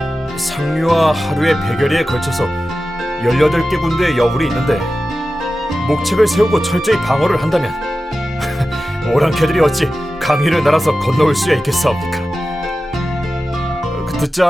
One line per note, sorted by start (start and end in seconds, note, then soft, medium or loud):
0.00 0.25 C2 medium
0.00 0.28 C4 soft
0.00 0.27 F4 medium
0.00 0.28 F4 soft
0.00 0.28 G4 medium
0.00 1.19 G4 medium
0.00 0.31 E5 medium
0.00 1.48 C6 medium
0.28 0.59 F3 medium
0.28 0.59 C4 medium
0.28 0.87 F4 medium
0.28 0.59 F4 medium
0.28 0.58 G4 medium
0.28 0.89 F5 medium
0.58 0.88 C4 soft
0.58 0.89 F4 medium
0.58 0.89 G4 medium
0.58 1.79 C5 medium
0.88 1.94 G2 medium
0.88 1.19 C3 medium
0.88 1.19 F3 medium
0.88 1.19 C4 medium
0.88 1.47 F4 medium
0.88 1.19 F4 medium
0.88 1.18 G4 medium
0.88 2.06 G5 medium
1.18 1.48 C4 soft
1.18 1.49 F4 soft
1.18 1.49 G4 medium
1.18 2.09 F5 medium
1.42 1.49 F6 medium
1.48 1.79 F3 medium
1.48 1.80 C4 medium
1.48 2.08 F4 medium
1.48 1.79 F4 medium
1.48 1.78 G4 medium
1.48 2.11 E6 medium
1.78 2.09 C4 medium
1.78 2.09 F4 medium
1.78 2.09 G4 medium
2.08 2.36 F2 loud
2.08 2.40 F3 medium
2.08 2.40 C4 medium
2.08 2.68 F4 medium
2.08 2.39 F4 medium
2.08 2.38 A4 medium
2.08 2.66 A5 medium
2.08 3.95 F6 loud
2.39 2.66 F2 medium
2.39 2.69 C4 soft
2.39 2.70 F4 medium
2.39 3.59 A4 medium
2.39 2.70 A4 medium
2.69 3.00 F3 medium
2.69 3.00 C4 medium
2.69 3.28 F4 medium
2.69 3.00 F4 medium
2.69 2.99 A4 medium
2.69 3.33 A5 loud
2.99 3.30 C4 soft
2.99 3.30 F4 medium
2.99 3.30 A4 medium
2.99 4.20 C5 medium
3.29 4.09 C2 medium
3.29 3.60 F3 medium
3.29 3.61 C4 medium
3.29 3.88 F4 medium
3.29 3.60 F4 medium
3.29 3.58 A4 medium
3.29 4.21 C6 loud
3.59 3.89 C4 soft
3.59 3.90 F4 medium
3.59 3.90 A4 medium
3.59 4.19 F5 medium
3.89 4.20 F3 medium
3.89 4.20 C4 medium
3.89 4.20 F4 medium
3.89 4.19 A4 medium
3.89 4.22 E6 medium
4.20 4.73 A#1 medium
4.20 4.49 F3 soft
4.20 4.50 C4 soft
4.20 4.50 D4 medium
4.20 4.79 A#4 medium
4.20 4.50 A#4 medium
4.20 6.99 D6 medium
4.50 4.80 A#2 medium
4.50 4.81 D3 medium
4.50 4.81 F3 medium
4.50 4.81 C4 medium
4.50 5.09 D4 medium
4.50 4.80 D4 loud
4.50 4.80 A#4 medium
4.50 4.79 F5 medium
4.80 5.07 A#1 medium
4.80 5.08 F3 soft
4.80 5.09 C4 soft
4.80 5.10 D4 medium
4.80 6.00 A#4 medium
4.80 5.10 A#4 medium
4.80 5.42 A5 loud
5.10 5.40 F3 medium
5.10 5.41 C4 medium
5.10 5.68 D4 medium
5.10 5.40 D4 medium
5.10 5.39 A#4 medium
5.40 5.70 F3 medium
5.40 5.71 C4 soft
5.40 5.71 D4 medium
5.40 5.71 A#4 medium
5.40 6.60 C5 medium
5.40 5.72 A#5 loud
5.69 6.76 F2 medium
5.69 6.01 A#2 medium
5.69 6.01 D3 medium
5.69 6.01 F3 medium
5.69 6.01 C4 medium
5.69 6.29 D4 medium
5.69 6.00 D4 medium
5.69 5.99 A#4 medium
5.69 6.33 C6 loud
6.00 6.30 F3 soft
6.00 6.30 C4 soft
6.00 6.31 D4 soft
6.00 6.31 A#4 medium
6.00 6.91 D5 medium
6.30 6.61 F3 medium
6.30 6.62 C4 medium
6.30 6.91 D4 medium
6.30 6.61 D4 medium
6.30 6.60 A#4 medium
6.30 6.93 D6 loud
6.60 6.91 F3 soft
6.60 6.91 C4 soft
6.60 6.92 D4 soft
6.60 6.91 A#4 medium
6.60 6.91 A#4 soft
6.90 7.18 A1 medium
6.90 7.22 A3 medium
6.90 7.22 C4 medium
6.90 7.50 F4 medium
6.90 7.22 F4 medium
6.90 7.21 A4 medium
6.90 7.50 C6 loud
6.90 8.71 F6 loud
7.21 7.48 A1 loud
7.21 7.51 C4 soft
7.21 7.52 F4 medium
7.21 8.41 A4 medium
7.21 7.52 A4 medium
7.51 7.82 A3 medium
7.51 7.82 C4 medium
7.51 8.10 F4 medium
7.51 7.82 F4 medium
7.51 7.81 A4 medium
7.51 8.13 A5 medium
7.81 8.11 C4 medium
7.81 8.12 F4 soft
7.81 8.12 A4 medium
7.81 9.02 C5 medium
8.11 8.78 C2 medium
8.11 8.42 A3 medium
8.11 8.42 C4 medium
8.11 8.71 F4 medium
8.11 8.42 F4 medium
8.11 8.41 A4 medium
8.11 9.02 F5 medium
8.41 8.72 C4 soft
8.41 8.73 F4 soft
8.41 8.72 A4 medium
8.41 9.32 F5 medium
8.72 9.02 A3 medium
8.72 9.03 C4 medium
8.72 9.30 F4 medium
8.72 9.02 F4 medium
8.72 9.01 A4 medium
8.72 9.34 F6 medium
8.88 9.01 G1 medium
9.02 9.16 A1 medium
9.02 9.32 C4 medium
9.02 9.32 F4 medium
9.02 9.32 A4 medium
9.18 9.31 C2 medium
9.31 9.59 C2 loud
9.31 9.62 C3 medium
9.31 9.63 F3 medium
9.31 9.63 C4 loud
9.31 9.90 F4 medium
9.31 9.63 F4 medium
9.31 9.62 G4 medium
9.31 11.81 D6 medium
9.62 9.89 C2 medium
9.62 9.92 C4 medium
9.62 9.93 F4 medium
9.62 10.83 G4 medium
9.62 9.93 G4 medium
9.91 10.23 F3 medium
9.91 10.23 C4 medium
9.91 10.50 F4 medium
9.91 10.22 F4 medium
9.91 10.21 G4 medium
10.22 10.52 C4 soft
10.22 10.52 F4 soft
10.22 10.52 G4 medium
10.22 11.43 C5 medium
10.22 10.51 D6 loud
10.51 11.57 G2 loud
10.51 10.83 C3 medium
10.51 10.83 F3 medium
10.51 10.83 C4 medium
10.51 11.11 F4 medium
10.51 10.82 F4 medium
10.51 10.81 G4 medium
10.51 10.81 C6 loud
10.81 11.12 C4 soft
10.81 11.13 F4 soft
10.81 11.13 G4 soft
10.81 11.72 F5 medium
10.81 11.69 C6 loud
11.12 11.43 F3 medium
11.12 11.43 C4 medium
11.12 11.71 F4 medium
11.12 11.43 F4 medium
11.12 11.42 G4 medium
11.42 11.72 C4 soft
11.42 11.73 F4 soft
11.42 11.72 G4 medium
11.42 11.73 G4 medium
11.72 11.99 F2 medium
11.72 12.03 F3 medium
11.72 12.03 C4 medium
11.72 12.32 F4 medium
11.72 12.03 F4 medium
11.72 12.02 A4 medium
11.72 12.35 A5 medium
11.72 13.59 C6 medium
12.02 12.30 F2 medium
12.02 12.33 C4 soft
12.02 12.33 F4 medium
12.02 13.23 A4 medium
12.02 12.33 A4 soft
12.33 12.63 F3 medium
12.33 12.64 C4 medium
12.33 12.92 F4 medium
12.33 12.63 F4 medium
12.33 12.62 A4 medium
12.33 12.96 G5 medium
12.63 12.93 C4 medium
12.63 12.94 F4 medium
12.63 12.93 A4 medium
12.63 13.84 C5 medium
12.93 13.72 C2 loud
12.93 13.24 F3 medium
12.93 13.24 C4 medium
12.93 13.51 F4 medium
12.93 13.24 F4 medium
12.93 13.22 A4 medium
12.93 13.84 F5 medium
13.23 13.53 C4 soft
13.23 13.54 F4 medium
13.23 13.54 A4 medium
13.23 13.83 F5 medium
13.53 13.83 F3 medium
13.53 13.84 C4 medium
13.53 13.83 F4 medium
13.53 13.84 F4 medium
13.53 13.83 A4 medium
13.53 13.82 D6 medium
13.83 14.25 A#1 medium
13.83 14.13 F3 medium
13.83 14.13 C4 soft
13.83 14.13 D4 medium
13.83 14.25 A#4 medium
13.83 14.14 A#4 medium
13.83 14.25 C6 medium
14.13 14.25 A#2 medium
14.13 14.25 D3 medium
14.13 14.25 F3 medium
14.13 14.25 C4 medium
14.13 14.25 D4 medium
14.13 14.25 A#4 medium
14.13 14.25 E5 medium